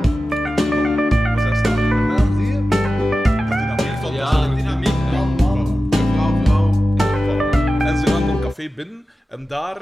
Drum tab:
HH |xxx-xxx-|xxx-xxx-|xxx-xxx-|xxx-xxx-|
SD |--o---o-|--o---o-|--o---o-|--o---o-|
BD |o---o---|o---o---|o---o---|o---o---|